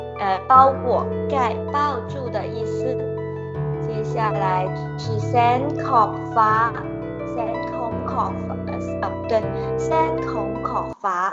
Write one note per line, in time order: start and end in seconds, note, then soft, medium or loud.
0.00 0.57 E2 medium
0.00 0.58 B2 medium
0.00 3.10 F#4 medium
0.00 0.92 A4 soft
0.00 0.57 D5 medium
0.00 0.62 E5 soft
0.00 3.67 F#5 medium
0.00 0.34 A5 medium
0.00 0.15 D6 medium
0.16 0.57 D6 medium
0.35 1.48 A5 medium
0.54 3.56 F#2 medium
0.74 2.25 E4 soft
0.93 2.43 A4 medium
1.12 2.61 B4 medium
1.30 2.79 E5 medium
1.50 1.87 A5 medium
1.68 3.16 B5 medium
1.89 2.98 A5 medium
2.08 3.58 C#3 medium
2.26 3.72 E4 medium
2.44 6.34 A4 medium
2.62 4.09 B4 medium
2.80 4.29 E5 medium
2.99 3.35 A5 medium
3.17 4.65 B5 medium
3.36 7.26 A5 medium
3.54 6.50 D2 medium
3.74 5.21 E4 medium
3.94 5.41 F#4 medium
4.10 5.58 B4 medium
4.30 5.76 E5 medium
4.49 4.84 F#5 medium
4.66 6.12 B5 medium
4.85 5.94 F#5 medium
5.04 6.50 A2 medium
5.22 6.82 E4 medium
5.42 9.32 F#4 medium
5.59 7.01 B4 medium
5.77 7.36 E5 medium
5.95 6.30 F#5 medium
6.13 7.53 B5 medium
6.31 9.47 F#5 medium
6.49 9.47 B1 medium
6.66 8.09 D4 medium
6.83 8.28 E4 medium
7.02 8.48 B4 medium
7.19 8.66 D5 medium
7.38 7.71 E5 medium
7.54 9.05 B5 medium
7.72 8.87 E5 medium
7.91 9.46 F#2 medium
8.10 9.46 D4 medium
8.29 9.79 E4 medium
8.49 9.98 B4 medium
8.67 9.45 D5 medium
8.88 9.22 E5 medium
9.07 10.54 B5 medium
9.24 10.34 E5 medium
9.42 10.93 C2 medium
9.62 10.93 C4 medium
9.80 10.93 E4 medium
9.99 10.93 B4 medium
10.18 10.93 C5 medium
10.36 10.73 E5 medium
10.55 10.93 B5 medium
10.75 10.93 E5 medium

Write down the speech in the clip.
呃包裹盖抱住的意思。接下来是 sand ขอบฟ้า sand ของขอบ 呃啊不对 sand ของขอบฟ้า